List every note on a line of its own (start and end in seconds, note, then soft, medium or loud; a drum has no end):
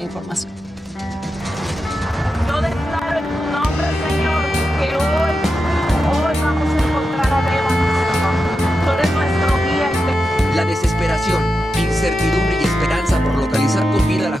0.06 2.30 G2 soft
0.95 3.19 G3 soft
1.41 2.29 A#3 soft
1.85 3.65 A4 soft
2.30 2.77 A#3 soft
2.30 3.65 A#3 soft
2.75 3.67 D4 medium
2.75 3.65 D4 soft
3.20 3.65 G3 soft
3.64 3.95 D#2 medium
3.64 4.54 D#3 medium
3.64 5.00 G4 medium
3.64 7.21 A#4 medium
3.64 7.21 G5 medium
3.64 5.43 D#6 medium
3.64 kick medium
3.64 crash medium
4.09 4.40 D#2 medium
4.09 5.00 G4 medium
4.09 closed hi-hat medium
4.54 4.84 D#2 medium
4.54 6.79 D#3 medium
4.54 closed hi-hat medium
4.99 5.29 D#2 medium
4.99 5.88 G3 medium
4.99 5.46 G4 medium
4.99 closed hi-hat medium
5.44 5.75 D#2 medium
5.44 5.92 F4 medium
5.44 6.35 A#4 medium
5.44 7.23 D6 medium
5.44 snare medium
5.44 closed hi-hat medium
5.89 6.20 D#2 medium
5.89 7.25 G3 medium
5.89 6.36 D4 medium
5.89 kick medium
5.89 closed hi-hat medium
6.12 snare soft
6.34 6.95 D#2 medium
6.34 7.25 A#3 medium
6.34 7.27 D#4 medium
6.34 closed hi-hat medium
6.79 7.24 D#3 soft
6.79 7.24 A#4 medium
6.79 kick medium
6.79 closed hi-hat medium
7.24 7.55 F2 medium
7.24 8.14 F3 medium
7.24 8.65 A4 medium
7.24 8.58 A4 loud
7.24 14.37 A4 medium
7.24 10.81 F5 medium
7.24 9.03 C6 medium
7.24 kick loud
7.24 closed hi-hat medium
7.69 8.00 F2 medium
7.69 closed hi-hat medium
8.14 8.44 F2 medium
8.14 10.39 F3 medium
8.14 closed hi-hat medium
8.59 8.90 F2 medium
8.59 9.50 A3 medium
8.59 9.05 A4 medium
8.59 closed hi-hat soft
9.03 9.64 F2 medium
9.03 10.85 F4 medium
9.03 9.96 G4 medium
9.03 9.49 D5 medium
9.03 10.83 D6 medium
9.03 snare medium
9.03 closed hi-hat medium
9.48 12.19 A3 medium
9.48 9.94 C5 medium
9.48 kick medium
9.48 closed hi-hat medium
9.93 10.24 F2 medium
9.93 10.84 C4 medium
9.93 11.30 A4 medium
9.93 10.84 A4 loud
9.93 closed hi-hat medium
10.39 10.69 G2 medium
10.39 10.85 F3 medium
10.39 kick medium
10.39 closed hi-hat medium
10.84 11.14 A1 medium
10.84 11.74 A2 medium
10.84 11.77 A4 loud
10.84 14.37 D#5 medium
10.84 14.37 C6 medium
10.84 kick medium
10.84 closed hi-hat medium
11.29 11.59 A1 medium
11.29 14.37 A4 medium
11.29 closed hi-hat medium
11.74 12.04 A1 medium
11.74 13.99 A2 medium
11.74 12.67 G4 medium
11.74 closed hi-hat medium
12.19 12.49 A1 medium
12.19 13.09 A3 medium
12.19 closed hi-hat medium
12.64 12.94 A1 medium
12.64 14.37 D#4 medium
12.64 13.12 F4 medium
12.64 13.54 C5 medium
12.64 snare medium
12.64 closed hi-hat medium
13.09 13.39 A1 medium
13.09 14.37 A3 medium
13.09 13.58 C4 medium
13.09 kick medium
13.09 closed hi-hat medium
13.54 14.14 A2 medium
13.54 14.37 C4 medium
13.54 14.37 D#4 medium
13.54 closed hi-hat medium
13.99 14.37 A2 medium
13.99 14.37 C5 medium
13.99 kick medium
13.99 closed hi-hat medium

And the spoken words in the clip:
información. Yo declaro en tu nombre, Señor, que hoy, hoy vamos a encontrar a Devani, Señor. Tú eres nuestro guía y te la desesperación, incertidumbre y esperanza por localizar con vida a la